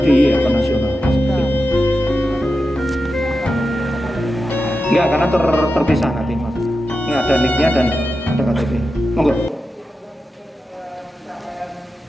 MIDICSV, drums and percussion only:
0, 0, Header, 1, 2, 480
1, 0, Start_track
1, 0, Tempo, 688073
1, 715, Time_signature, 7, 3, 24, 8
1, 6615, End_track
2, 0, Start_track
2, 0, Title_t, "Frame drum"
2, 241, Note_on_c, 9, 64, 45
2, 311, Note_off_c, 9, 64, 0
2, 718, Note_on_c, 9, 64, 54
2, 788, Note_off_c, 9, 64, 0
2, 1443, Note_on_c, 9, 64, 36
2, 1513, Note_off_c, 9, 64, 0
2, 1681, Note_on_c, 9, 64, 17
2, 1751, Note_off_c, 9, 64, 0
2, 1925, Note_on_c, 9, 64, 43
2, 1995, Note_off_c, 9, 64, 0
2, 2171, Note_on_c, 9, 64, 17
2, 2241, Note_off_c, 9, 64, 0
2, 2413, Note_on_c, 9, 64, 54
2, 2483, Note_off_c, 9, 64, 0
2, 2658, Note_on_c, 9, 64, 16
2, 2727, Note_off_c, 9, 64, 0
2, 3137, Note_on_c, 9, 64, 39
2, 3207, Note_off_c, 9, 64, 0
2, 3618, Note_on_c, 9, 64, 45
2, 3688, Note_off_c, 9, 64, 0
2, 4100, Note_on_c, 9, 64, 55
2, 4170, Note_off_c, 9, 64, 0
2, 4340, Note_on_c, 9, 64, 16
2, 4410, Note_off_c, 9, 64, 0
2, 4812, Note_on_c, 9, 64, 42
2, 4882, Note_off_c, 9, 64, 0
2, 5288, Note_on_c, 9, 64, 43
2, 5357, Note_off_c, 9, 64, 0
2, 5764, Note_on_c, 9, 64, 49
2, 5834, Note_off_c, 9, 64, 0
2, 6002, Note_on_c, 9, 64, 17
2, 6071, Note_off_c, 9, 64, 0
2, 6479, Note_on_c, 9, 64, 42
2, 6549, Note_off_c, 9, 64, 0
2, 6615, End_track
0, 0, End_of_file